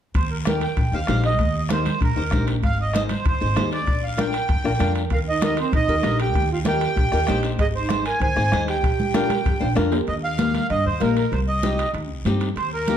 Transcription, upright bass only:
0.15 D#2
0.77 A#1
0.92 D#2
1.08 A#1
1.39 D#2
2.01 A#1
2.17 D#2
2.31 A#1
2.63 G#1
3.25 D#2
3.41 G#1
3.57 D#2
3.88 A#1
4.49 F2
4.64 A#1
4.80 F2
5.10 D#2
5.73 A#1
5.88 D#2
6.04 A#1
6.34 D#2
6.96 A#1
7.13 D#2
7.29 A#1
7.59 G#1
8.20 D#2
8.37 G#1
8.52 D#2
8.83 A#1
9.45 F2
9.62 A#1
9.77 F2
10.08 D#2
10.70 G2
10.85 D#2
11.01 A#1
11.32 C2
11.93 D#2
12.10 C2
12.25 G2
12.56 D#2

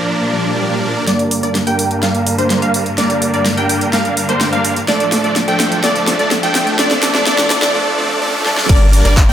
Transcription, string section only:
Already playing: A#2 F3 D4
1.07 G2 D3 A#3
4.88 D2 A2 F3
6.79 A#2 D4
8.69 G3 D4 A#4

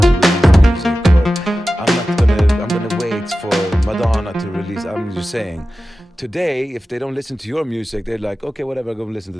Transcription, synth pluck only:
Already playing: F3 A#3
0.03 F4
0.23 F3
0.44 F3
0.64 A#3
0.85 A#3
1.05 F3
1.25 F3
1.46 G#3
1.67 F5
1.87 F3
2.08 F3
2.28 G#3
2.49 G#3
2.70 F3
2.90 F3
3.11 G#3
3.31 F5
3.52 F3
3.73 F3
3.94 G#3
4.14 G#3
4.34 F3
4.54 F3
4.76 A#3
4.96 F4
5.16 F3
5.37 F3
5.57 A#3
5.78 A#3
5.99 F3
6.19 F3
6.40 A#3
6.60 F4
6.80 F3
7.01 F3
7.22 A#3
7.42 A#3

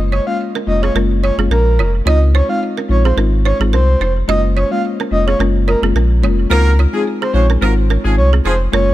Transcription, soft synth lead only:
0.12 C#5
0.27 F5
0.67 D#5
0.82 C#5
1.23 C#5
1.50 A#4
2.06 D#5
2.34 C#5
2.49 F5
2.90 C#5
3.05 C5
3.45 C#5
3.72 C5
4.28 D#5
4.56 C#5
4.72 F5
5.12 D#5
5.27 C#5
5.67 A#4
6.50 A#4
6.94 G#4
7.21 C5
7.34 C#5
8.17 C#5
8.45 C5
8.73 C#5

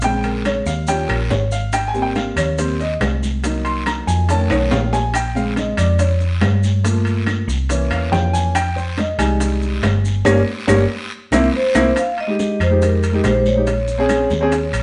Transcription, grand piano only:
0.03 C#3 G#3 C4 G5
0.25 A#4
0.46 C#5
0.67 F5
0.87 F3 G3 C#4 G5
1.08 A#4
1.30 C#5
1.52 F5
1.74 G5
1.88 G#5
1.94 G3 A#3 C4
2.02 G5
2.16 F5
2.37 C#5
2.58 G3 A#3 C4 C5
2.80 D#5
3.43 F#3 A#3 D#4
3.65 C6
3.87 A#5
4.07 G#5
4.29 D#3 A3 C#4 A5
4.50 C#5
4.71 F5
4.93 G#5
5.16 G5
5.35 C#3 G#3 C4 F5
5.58 D#5
5.78 D5
5.99 C#5
6.84 F3 A3 A#3
7.70 E3 A#3 C#4
7.91 F5
8.12 G5
8.33 G#5
8.55 G5
8.76 C5
8.98 D#5
9.18 G3 G#3 D#4 G#5
10.25 G3 A#3 C#4
10.67 G3 A#3 C#4
11.33 A#3 C4 E4
11.74 A#3 C4 E4
12.27 G#3 D#4 G4
12.70 G#3 D#4 G4
13.12 G#3 D#4 G4
13.56 G#3 D#4 G4
13.98 C4 C#4 G#4
14.41 C4 C#4 G#4

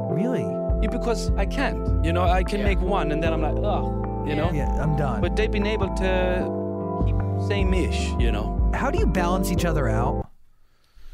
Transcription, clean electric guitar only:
Already playing: C4 E4
0.10 F3
0.49 C4
0.88 G4
1.08 A4
1.28 C4
1.67 C4 E4 A4
2.46 C4 E4 A4
3.25 A2
3.65 G3
4.04 D4
4.24 E4
4.43 G3
4.83 G3 C4 E4
5.62 G3 C4 E4
6.41 G2
6.80 F3
7.20 D4
7.59 F3
7.99 F3 B3 D4
8.78 F3 B3 D4
9.56 A2
9.96 G3

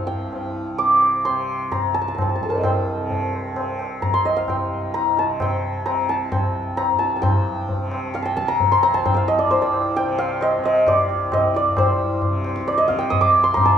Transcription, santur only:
Already playing: F5 A5
0.07 G5
0.78 D6
1.25 C6
1.72 A#5
1.94 A5
2.02 A5
2.08 A5
2.15 A5
2.22 A5
2.29 A5
2.35 A5
2.43 A4 A5
2.49 A#4 C5 A5
2.55 D5 D#5
2.61 F5 G5
4.02 A#5
4.14 C6
4.25 D#5
4.36 F5
4.50 G5
4.94 A#5
5.19 A5
5.42 G5
5.86 A#5
6.09 A5
6.32 G5
6.77 A#5
6.99 A5
7.16 A5
7.22 G5
8.15 F5
8.22 G5 A5
8.37 A5
8.48 A#5
8.72 C6
8.83 A#5
8.94 A5
9.05 G5
9.14 F5 G5
9.28 D#5
9.39 D5
9.51 C5
9.62 D5
9.96 G5
10.18 F5
10.42 D#5
10.65 D#5
10.88 D5
11.33 D#5
11.56 D5
11.78 C5
12.68 D5
12.78 D#5
12.88 F5
12.99 G5
13.10 D#6
13.21 D6
13.44 C6
13.54 A#5
13.65 A5

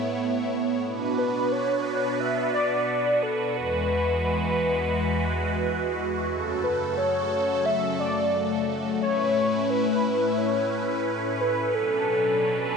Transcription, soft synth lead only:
1.18 B4
1.52 C#5
2.20 E5
2.54 D5
3.23 A4
3.57 B4
4.25 B4
6.64 B4
6.97 C#5
7.66 E5
8.00 D5
9.02 C#5
9.70 B4
10.38 C#5
11.40 B4
11.75 A4

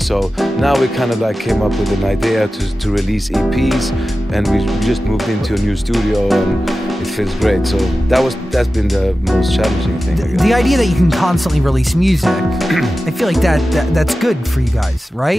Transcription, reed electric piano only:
Already playing: G3 B3 E4 G4
0.38 G3 B3 E4 G4
1.48 G3 B3 E4 G4
3.33 G3 B3 E4 G4
4.44 G3 B3 E4 G4
6.31 G3 B3 E4 F#4
7.41 F#3 B3 E4 F#4
9.27 F#3 B3 E4 F#4
10.37 F#3 B3 E4 F#4
12.23 F#3 B3 E4 F#4
13.34 B3 C4 E4 A4

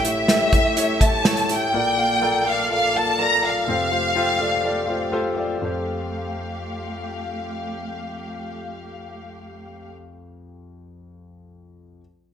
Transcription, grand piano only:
Already playing: A1 A2
0.04 E4 G4 A4 C#5
0.28 E4 G4 A4 E5
0.53 E4 G4 A4 E5
0.76 E4 G4 A4 C#5
1.00 E4 G4 A4 E5
1.25 E4 G4 A4 C#5
1.49 E4 G4 A4 E5
1.73 A#1 A#2 F4 A4 A#4 D5
1.97 F4 A4 A#4 F5
2.21 F4 A4 A#4 D5
2.45 F4 A4 A#4 D5
2.70 F4 A4 A#4 D5
2.95 F4 A4 A#4 F5
3.18 F4 A4 A#4 D5
3.43 F4 A4 A#4 D5
3.67 F1 F2 F4 G4 A4 C5
3.91 F4 G4 A4 C5
4.15 F4 G4 A4 C5
4.39 F4 G4 A4 D5
4.63 F4 G4 A4 D5
4.87 F4 G4 A4 C5
5.12 F4 G4 A4 C5
5.36 F4 G4 A4 D5
5.58 F2 F4 G4
5.63 A4 C5

